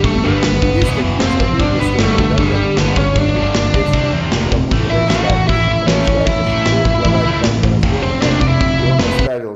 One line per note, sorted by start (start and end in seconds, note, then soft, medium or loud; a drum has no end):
0.04 0.17 G1 medium
0.04 0.22 G2 medium
0.04 0.22 D3 medium
0.04 0.23 A3 medium
0.04 0.24 A4 loud
0.04 kick loud
0.04 open hi-hat medium
0.24 0.37 G1 medium
0.24 0.42 G2 medium
0.24 0.42 D3 medium
0.24 0.42 G3 medium
0.24 0.98 B3 medium
0.24 0.98 B4 medium
0.43 0.57 G1 medium
0.43 0.61 G2 medium
0.43 0.61 D3 medium
0.43 snare loud
0.43 open hi-hat medium
0.62 0.75 G1 medium
0.62 0.80 G2 medium
0.62 0.80 D3 medium
0.62 kick medium
0.81 0.95 E1 medium
0.81 1.01 E2 medium
0.81 1.01 B2 medium
0.81 1.01 E3 loud
0.81 kick loud
0.81 open hi-hat medium
1.02 1.15 F#1 medium
1.02 1.20 E2 medium
1.02 1.21 B2 medium
1.02 1.21 E3 medium
1.20 1.34 F1 medium
1.20 1.39 F2 medium
1.20 1.39 C3 medium
1.20 1.40 F3 medium
1.20 1.57 C4 medium
1.20 1.61 C5 medium
1.20 snare loud
1.20 open hi-hat medium
1.39 1.52 A1 medium
1.39 1.58 F2 medium
1.39 1.58 C3 medium
1.39 kick medium
1.59 1.73 G1 medium
1.59 1.78 G2 medium
1.59 1.78 D3 loud
1.59 1.78 G3 loud
1.59 1.78 D4 medium
1.59 1.78 D5 medium
1.59 kick loud
1.59 open hi-hat soft
1.80 1.93 G1 medium
1.80 1.98 G2 medium
1.80 1.98 D3 medium
1.80 1.98 B3 medium
1.80 2.00 B4 medium
1.99 2.12 G1 medium
1.99 2.18 G2 medium
1.99 2.18 D3 medium
1.99 2.18 G3 medium
1.99 2.35 A3 medium
1.99 2.39 A4 medium
1.99 snare loud
1.99 open hi-hat medium
2.18 2.31 G1 medium
2.18 2.36 G2 medium
2.18 2.36 D3 medium
2.18 kick medium
2.38 2.63 G1 medium
2.38 2.56 G2 medium
2.38 2.56 D3 medium
2.38 2.75 G3 medium
2.38 2.79 G4 medium
2.38 kick loud
2.38 open hi-hat soft
2.58 2.75 G2 medium
2.58 2.75 D3 medium
2.77 2.90 G1 medium
2.77 2.96 G2 medium
2.77 2.96 D3 medium
2.77 2.96 G3 medium
2.77 2.95 B3 medium
2.77 2.97 B4 medium
2.77 snare loud
2.77 open hi-hat medium
2.96 3.09 G1 medium
2.96 3.14 G2 medium
2.96 3.14 D3 medium
2.96 3.15 C#4 medium
2.96 3.17 C#5 medium
2.96 kick medium
3.15 3.28 G1 medium
3.15 3.33 G2 medium
3.15 3.34 D3 medium
3.15 3.53 D4 medium
3.15 3.54 D5 medium
3.15 kick loud
3.15 open hi-hat medium
3.35 3.48 G1 medium
3.35 3.53 G2 medium
3.35 3.54 D3 medium
3.35 3.54 G3 medium
3.55 3.67 G1 medium
3.55 3.72 G2 medium
3.55 3.72 D3 medium
3.55 4.10 D4 medium
3.55 4.10 D5 medium
3.55 snare loud
3.55 open hi-hat medium
3.74 3.94 C#2 medium
3.74 3.92 G2 medium
3.74 3.92 D3 medium
3.74 kick medium
3.93 4.06 C2 medium
3.93 4.12 C3 medium
3.93 4.12 G3 medium
3.93 4.12 C4 medium
3.93 kick loud
3.93 open hi-hat medium
4.13 4.26 E2 medium
4.13 4.31 C3 medium
4.13 4.31 G3 medium
4.13 4.32 C4 medium
4.32 4.45 F1 medium
4.32 4.50 F2 medium
4.32 4.51 C3 medium
4.32 4.51 F3 loud
4.32 snare loud
4.32 open hi-hat medium
4.52 4.64 F1 medium
4.52 4.69 F2 medium
4.52 4.70 C3 medium
4.52 kick medium
4.71 4.84 A1 medium
4.71 4.90 A2 medium
4.71 4.90 E3 medium
4.71 4.90 A3 medium
4.71 kick loud
4.71 open hi-hat medium
4.90 5.03 A1 medium
4.90 5.09 A2 medium
4.90 5.09 E3 medium
4.90 5.09 E4 medium
4.90 5.09 E5 medium
5.09 5.23 A1 medium
5.09 5.29 A2 medium
5.09 5.29 E3 medium
5.09 5.29 A3 loud
5.09 5.47 F#4 medium
5.09 5.47 F#5 medium
5.09 snare loud
5.09 open hi-hat medium
5.30 5.42 A1 medium
5.30 5.47 A2 medium
5.30 5.48 E3 medium
5.30 kick medium
5.48 5.74 A1 medium
5.48 5.66 A2 medium
5.48 5.67 E3 medium
5.48 5.85 E4 medium
5.48 5.89 E5 medium
5.48 kick loud
5.48 open hi-hat soft
5.67 5.86 A2 medium
5.67 5.86 E3 medium
5.86 6.00 A1 medium
5.86 6.06 A2 medium
5.86 6.06 E3 medium
5.86 6.06 A3 loud
5.86 6.24 C#4 medium
5.86 6.27 C#5 medium
5.86 snare loud
5.86 open hi-hat medium
6.07 6.20 A1 medium
6.07 6.25 A2 medium
6.07 6.25 E3 medium
6.07 kick medium
6.26 6.39 A1 medium
6.26 6.44 A2 medium
6.26 6.44 E3 medium
6.26 7.40 E4 medium
6.26 7.39 E5 medium
6.26 kick loud
6.26 open hi-hat medium
6.46 6.59 A1 medium
6.46 6.65 A2 medium
6.46 6.65 E3 medium
6.46 6.65 A3 loud
6.66 6.78 A1 medium
6.66 6.84 A2 medium
6.66 6.84 E3 medium
6.66 snare loud
6.66 open hi-hat medium
6.85 6.98 A1 medium
6.85 7.03 A2 medium
6.85 7.03 E3 medium
6.85 kick medium
7.05 7.18 A1 medium
7.05 7.23 A2 medium
7.05 7.23 E3 medium
7.05 kick loud
7.05 open hi-hat medium
7.24 7.37 C#2 medium
7.24 7.43 A2 medium
7.24 7.43 E3 medium
7.24 7.43 A3 medium
7.44 7.58 A1 medium
7.44 7.62 A2 medium
7.44 7.62 E3 medium
7.44 snare loud
7.44 open hi-hat medium
7.63 7.76 A1 medium
7.63 7.81 A2 medium
7.63 7.81 E3 medium
7.63 kick medium
7.83 7.95 F1 medium
7.83 8.01 F2 medium
7.83 8.02 C3 medium
7.83 8.02 F3 loud
7.83 kick loud
7.83 open hi-hat medium
8.02 8.15 F1 medium
8.02 8.20 F2 medium
8.02 8.20 C3 medium
8.02 8.21 C4 medium
8.02 8.21 C5 medium
8.21 8.35 F1 medium
8.21 8.40 F2 medium
8.21 8.41 C3 medium
8.21 8.41 F3 medium
8.21 8.39 D4 medium
8.21 8.39 D5 loud
8.21 snare loud
8.21 open hi-hat medium
8.40 8.54 F1 medium
8.40 8.59 F2 medium
8.40 8.59 C3 medium
8.40 8.48 D5 medium
8.40 kick medium
8.47 8.96 E4 medium
8.47 8.99 E5 loud
8.60 8.86 F1 medium
8.60 8.78 F2 medium
8.60 8.78 C3 medium
8.60 kick loud
8.60 open hi-hat soft
8.79 8.97 F2 medium
8.79 8.98 C3 medium
8.99 9.12 F1 loud
8.99 9.18 F2 medium
8.99 9.18 C3 medium
8.99 9.18 F3 medium
8.99 9.28 B3 medium
8.99 9.28 B4 loud
8.99 snare loud
8.99 open hi-hat medium
9.19 9.28 F1 medium
9.19 9.28 F2 medium
9.19 9.28 C3 medium
9.19 kick medium